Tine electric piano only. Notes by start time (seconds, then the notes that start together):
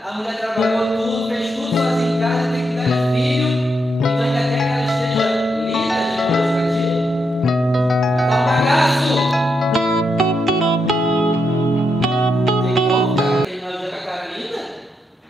0.57 A3 A4 C#5
0.62 E5
1.72 E3 C#4 G#4
1.77 E5
2.86 B2 B3 F#4
2.91 D#5
4.00 C#3 C#4 B4
4.05 E5
4.60 G#5
4.88 E5
5.14 A3 A4 C#5
5.19 E5
5.74 A5 C#6
5.90 F#5 A5
6.18 C#5 E5
6.29 E3 C#4 G#4
6.34 E5
7.43 B2 B3 F#4
7.48 D#5
7.74 B4 D#5
7.90 D#5 F#5
8.03 G#5
8.18 D#5 F#5
8.31 F#5 A5
8.47 G#5 B5
8.57 C#3 B3 E4
8.62 C#5
9.17 G#5 B5
9.33 E5 G#5
9.61 C#5 E5
9.72 A3 A4 C#5
9.77 E5
10.86 E3 C#4 G#4
10.91 E5
12.00 B2 B3 F#4
12.05 D5
12.12 D#5
13.14 C#3 C#4 B4
13.19 E5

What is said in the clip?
A mulher trabalhou tudo, fez tudo sozinha em casa, tem que cuidar de filho. Então ainda quer que ela esteja linda de noite para ti? Ela tá um bagaço. Tem como tá, terminar o dia com a cara linda?